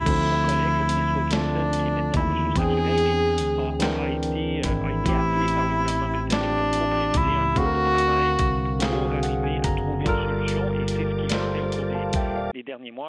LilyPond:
<<
  \new Staff \with { instrumentName = "Tine electric piano" } { \time 6/8 \key d \minor \tempo 4. = 48 << { r2. | r2. | r2. | r2 fis''16 gis''16 ais''8 |
r2 r16 <f'' a''>16 <e'' g''>16 <d'' f''>16 | } \\ { <d f a c'>4 r8 <d a c' f'>4 r8 | <e bis d' gis' g''>4 r8 <e bis d' bes' g''>4 r8 | <a, e c' g'>4 r8 <a, e c' f' g'>4 r8 | <d c' fis' gis' ais' eis''>4 r8 <d c' fis' gis' eis''>4 r8 |
<g f' a' bes'>4 r8 <g f' a' c''>4 r8 | } >> }
  \new Staff \with { instrumentName = "Tonewheel organ" } { \time 6/8 \key d \minor r2. | r2. | r2. | r2. |
<g bes f' d'' a''>2. | }
  \new Staff \with { instrumentName = "Tenor saxophone" } { \time 6/8 \key d \minor e'4. d'4 e'8 | gis'2 r8 e'8~ | e'4. d'4 e'8 | fis'2 r4 |
r2. | }
  \new Staff \with { instrumentName = "Fingered electric bass" } { \clef bass \time 6/8 \key d \minor d,2~ d,8 ees,8 | e,4 d,4. gis,,8 | a,,2~ a,,8 cis,8 | d,4 c,4. fis,,8 |
g,,2~ g,,8 ees,,8 | }
  \new DrumStaff \with { instrumentName = "Drums" } \drummode { \time 6/8 <cymc hh bd>8 hh8 hh8 <hh sn>8 hh8 <hh bd>8 | <hh bd>8 hh8 hh8 <hh sn>8 hh8 <hh bd>8 | <hh bd>8 hh8 hh8 <hh sn>8 hh8 <hh bd>8 | <hh bd>8 hh8 <hh bd>8 <hh sn>8 hh8 <hh bd>8 |
<hh bd>8 hh8 hh8 <hh sn>8 hh8 <hh bd>8 | }
>>